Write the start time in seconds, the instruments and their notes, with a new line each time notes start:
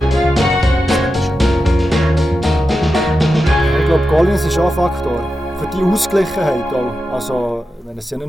Already playing: fingered electric bass C2, tonewheel organ F3 G#3 C#4
0.11 upright piano C#4 F4 G#4, string section F4 F5, closed hi-hat, tambourine, muted conga
0.24 fingered electric bass C#2
0.36 fingered electric bass F#1, tonewheel organ F#3 A#3, upright piano C#4 F#4 A#4, string section F#4 F#5, snare, closed hi-hat, tambourine, low conga
0.50 closed hi-hat
0.63 fingered electric bass F1, upright piano C#4 F#4 C5, kick, closed hi-hat, tambourine
0.88 upright piano C#4 F#4 C5, clean electric guitar F#4 A#4 C#5, snare, closed hi-hat, tambourine, high conga
1.02 high conga
1.14 fingered electric bass F#1, upright piano C#4 F#4 A#4, closed hi-hat, tambourine, high conga
1.40 fingered electric bass F1, tonewheel organ F3, upright piano C#4 F4 A#4, kick, snare, closed hi-hat, tambourine, muted conga
1.65 fingered electric bass F2, upright piano C#4 F4 A#4, kick, closed hi-hat, tambourine, muted conga
1.79 snare, closed hi-hat
1.91 fingered electric bass D#2, upright piano C#4 F4 A#4, clean electric guitar F4 A#4 C#5, snare, closed hi-hat, tambourine, high conga
2.17 upright piano C#4 F4 A#4, closed hi-hat, tambourine, muted conga
2.31 fingered electric bass F2
2.43 fingered electric bass D#2, tonewheel organ F#3 D#4, upright piano D#4 F#4 A#4, snare, tambourine, low conga
2.56 fingered electric bass C#2
2.69 upright piano D#4 F#4 G#4, snare, tambourine, low conga
2.82 fingered electric bass D#2, snare
2.93 upright piano D#4 F#4 A#4, clean electric guitar F#4 A#4 D#5, muted fingered electric bass stroke, snare, tambourine, high conga
3.07 fingered electric bass D#2, high conga
3.20 fingered electric bass D#3, upright piano D#4 F#4 A#4, snare, tambourine
3.34 snare
3.44 fingered electric bass C#2, upright piano C#4 F4, clean electric guitar F4 G#4, string section F4 C#5 G#5, kick, crash, tambourine, muted conga
3.49 tonewheel organ G#3 C#4 F4, upright piano G#4, clean electric guitar C#5